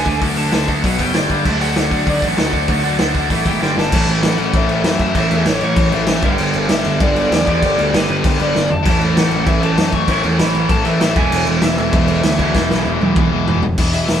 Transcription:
Already playing: G#5
0.05 D2 D3 A3 D4 F#4, kick, open hi-hat
0.21 D2 D3 A3 D4 F#4, kick, open hi-hat
0.36 D3 A3 D4 F#4 A5, open hi-hat
0.52 D2 D3 A3 D4 F#4, snare, open hi-hat
0.68 D2 D3 A3 D4 F#4, kick, open hi-hat
0.84 B1 B2 F#3 B3 F#4 F#5, kick, open hi-hat
0.99 F#1 B2 F#3 B3 F#4 G5, kick, open hi-hat
1.14 G1 G2 D3 G3 D4 G4 D5, snare, open hi-hat
1.30 G1 G2 D3 G3 D4 G4 D5, kick, open hi-hat
1.45 D2 D3 F#3 A3 D4 F#4 D5, kick, crash
1.61 D3 F#3 A3 D4 F#4 D5 F#5, open hi-hat
1.76 D2 D3 F#3 A3 D4 F#4 D5, snare, open hi-hat
1.91 D2 D3 F#3 A3 D4 F#4 D5, kick, open hi-hat
2.07 D2 D3 F#3 A3 D4 F#4 D5, kick, open hi-hat
2.22 A1 D3 F#3 A3 D4 F#4 D5 F#5, kick, open hi-hat
2.37 D2 D3 F#3 A3 D4 F#4 D5, snare, open hi-hat
2.53 D2 D3 F#3 A3 D4 F#4 D5, kick, open hi-hat
2.68 D2 D3 F#3 A3 D4 F#4 D5, kick, open hi-hat
2.83 F#3 A3 D4 F#4 D5, open hi-hat
2.87 D3
2.99 D2 D3 F#3 A3 D4 F#4 D5, snare, open hi-hat
3.14 D2 D3 F#3 A3 D4 F#4 D5, kick, open hi-hat
3.29 A1 A2 E3 A3 E4 A4 E5, kick, open hi-hat
3.46 G#1 A2 E3 A3 E4 A4 E5 G5, kick, open hi-hat
3.61 G1 G2 D3 G3 D4 G4 D5, snare
3.77 G1 G2 D3 G3 D4 G4 D5 A5, snare
3.92 A1 A2 E3 A3 C#4, kick, crash
3.97 E4
4.07 A1, crash
4.23 A1 F#5, snare, crash
4.38 A1, crash
4.53 A1 E5, kick, crash
4.68 E3 A3, crash
4.72 A2
4.83 F#2 A2 E3 A3 E5, snare, crash
4.99 E5, kick, crash
5.15 A1 A2 E3 A3 C#4, kick, crash
5.19 E4
5.31 E2, crash
5.46 A1 C#5, snare, crash
5.61 A1 C#5, crash
5.76 A1, kick, crash
5.91 A1 A2 E3 A3 E5, crash
6.07 A1 A2 E3, snare, crash
6.11 A3
6.21 G1 G2 D3 G3 B3 D4 G5, kick, crash
6.38 G1, crash
6.54 G1, crash
6.69 G1 E5, snare, crash
6.85 G1, crash
7.00 G1 G2 D3 G3 D5, kick, crash
7.15 G2 D3 G3, crash
7.32 E2 D5, snare, crash
7.46 G2 D3 G3 B3 D5, kick, crash
7.50 D4
7.63 G1, kick, crash
7.78 D2, crash
7.94 G1 B4, snare, crash
8.09 G1 B4, crash
8.23 G1 G2 D3 G3, kick, crash
8.39 G1 G2 D3 G3 D5, crash
8.55 G1, snare
8.70 G1 A5, floor tom
8.85 A1 A2 E3 A3 C#4 E4, kick, crash
9.01 A1, crash
9.16 A1 F#5, snare, crash
9.31 A1, crash
9.47 A1 E5, kick, crash
9.61 A2 E3 A3 A5, crash
9.76 F#2 A2 E3 A3, snare, crash
9.93 C#6, kick, crash
10.07 A1 A2 E3 A3 C#4, kick, crash
10.12 E4
10.24 E2, crash
10.39 A1 B5, snare, crash
10.55 A1, crash
10.69 A1 A5, kick, crash
10.83 A1 A2 E3 A3 E5, crash
10.99 A1 A2 E3, snare, crash
11.03 A3
11.14 E1 E2 B2 E3 G#3 B3 G#5, kick, crash
11.19 E4
11.31 E1, crash
11.47 E1, crash
11.62 E1 E5, snare, crash
11.78 E1 E5, crash
11.92 E1 E2 B2 E3, kick, crash
12.07 E2 B2 E3, crash
12.23 D2, snare, crash
12.38 E2 B2 E3 G#3 B3, kick, crash
12.43 E4
12.55 E1, kick, snare
12.70 B1, snare
12.85 E1
13.01 E1, high tom
13.15 E1 E2 B2, kick, mid tom
13.19 E3
13.32 E1 E2 B2 E3
13.48 E1, floor tom
13.63 E1, floor tom
13.78 E1 E2 B2 E3, kick, crash
13.93 E2 B2 E3 E5, open hi-hat
14.08 E1 E2 B2 E3, snare, open hi-hat

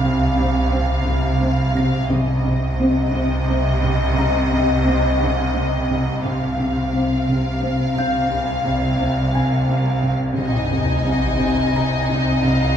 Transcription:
Already playing: C2 C3 A#4 F5 A#5 F6
0.03 C3
0.38 C3
0.73 C4
1.07 C3
1.42 C4
1.76 C3 A#6
2.11 C2 C3 D#5
2.46 C3
2.80 C4
3.15 C3
3.49 C4
3.84 C3
4.18 C3 A#5 A#6
4.53 C3
4.87 C4
5.22 C3
5.56 C4
5.91 C3
6.24 C2 C3 F5
6.59 C3
6.94 C4
7.28 C3
7.63 C4
7.97 C3 F5 G6
8.31 C3
8.66 C3
9.00 C4
9.34 C3 G#5 G#6
9.69 C4
10.03 C3
10.37 C2 C3 D#4 D#5 G#5, sub drop
10.72 C3
11.07 C3
11.41 C3
11.76 C3 A#5 A#6
12.10 C3
12.45 C3 F5

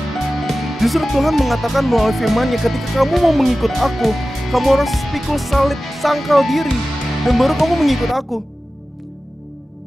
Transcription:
Already playing: D3 F#3 A3 D4 F#4 D5
0.15 F#5
0.21 D2 B3, closed hi-hat
0.42 F#5
0.48 D2 D3 A3 D4 F#4, snare, closed hi-hat
0.79 D2 A4, closed hi-hat
1.03 G#5
1.09 B1 D4, closed hi-hat
1.33 A5
1.38 A1 A2 E3 A3 C#4 E4, kick, closed hi-hat
1.68 A1, closed hi-hat
1.92 F#5
1.98 A1 A3, kick, closed hi-hat
2.23 E4 E5
2.27 A1 A2 E3 A3 C#4, snare, closed hi-hat
2.57 A1 A4, closed hi-hat
2.86 A1 C#4, closed hi-hat
3.13 B2 F#3 B3 D4 D5, kick, closed hi-hat
3.17 B1 F#4
3.45 B1, closed hi-hat
3.70 F#5
3.75 B1 B3, closed hi-hat
3.99 F#5
4.04 B1 B2 F#3 B3 D4 F#4, snare, closed hi-hat
4.34 B1 F#4, closed hi-hat
4.59 A5
4.64 B1 D4, closed hi-hat
4.86 G#5
4.92 E1 E3 B3 E4 G#4, kick, closed hi-hat
5.23 E1, closed hi-hat
5.52 C#2 B3, kick, closed hi-hat
5.82 E3 B3 E4 G#4
6.12 G#4
6.37 A5
6.42 E4
6.71 D2 D3 F#3 A3 D4 F#4 A4, kick, crash
7.01 D2 D3 F#3 A3 D4 F#4 A4, ride
7.25 D3 F#5
7.30 D2 F#3 A3 D4 F#4 A4, kick, ride
7.58 D3 F#3 A3 D4 F#4 A4, snare, ride
7.89 G#1 D3 F#3 A3 D4 F#4 A4, ride

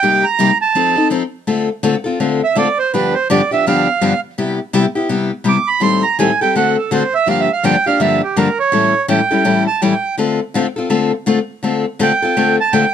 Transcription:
Already playing: G5
0.03 C3 G3 A#3 D#4 G4
0.24 A#5
0.39 C3 G3 A#3 D#4 G4
0.62 A5
0.75 F3 C4 D#4 A4
0.96 C4 D#4 A4
1.10 F3 C4 D#4 A4
1.47 D3 A3 C4 F4 A4
1.83 D3 A3 C4 F4 A4
2.04 C4 F4 A4
2.20 D3 A3 C4 F4 A4
2.44 E5
2.55 D3 A3 C4 F4 A4 D5
2.79 C5
2.93 G2 D3 F3 B3 D4 G4 B4
3.14 C5
3.30 G2 D3 F3 B3 D4 G4 D5
3.51 F3 B3 D4 G4 E5
3.66 G2 D3 F3 B3 D4 G4 F5
4.01 G2 D3 F3 B3 D4 G4
4.38 C3 G3 B3 E4 G4
4.73 C3 G3 B3 E4 G4
4.95 B3 E4 G4
5.09 C3 G3 B3 E4 G4
5.44 C3 G3 B3 E4 G4
5.48 D6
5.68 B5
5.80 A2 D#3 G3 C4 G4 A4 C6
6.03 A#5
6.19 A2 D#3 G3 C4 G4 A4 G#5
6.41 G3 C4 G4 A4 G5
6.55 D3 A3 C4 F#4 A4 F#5
6.78 A4
6.91 D3 A3 C4 F#4 A4 C5
7.15 E5
7.26 G2 D3 F3 A#3 D4 G4 F5
7.40 E5
7.53 F5
7.63 G2 D3 F3 A#3 D4 G4 G5
7.86 F3 A#3 D4 G4 F5
8.00 G2 D3 F3 A#3 D4 G4 E5
8.23 G4
8.36 G2 D3 F3 A#3 D4 G4 A#4
8.59 C#5
8.72 A2 E3 G3 C#4 E4 A4
9.08 A2 E3 G3 C#4 E4 A4 G5
9.31 G3 C#4 E4 A4
9.44 A2 E3 G3 C#4 E4 A4
9.67 A5
9.82 A2 E3 G3 C#4 E4 A4 G5
10.18 D3 A3 C4 F4 A4
10.54 D3 A3 C4 F4 A4
10.76 C4 F4 A4
10.90 D3 A3 C4 F4 A4
11.26 D3 A3 C4 F4 A4
11.63 D3 A3 C4 F4 A4
11.99 D3 A3 C4 F4 A4 G5
12.22 C4 F4 A4
12.37 D3 A3 C4 F4 A4
12.61 A5
12.73 D3 A3 C4 F4 A4 G5

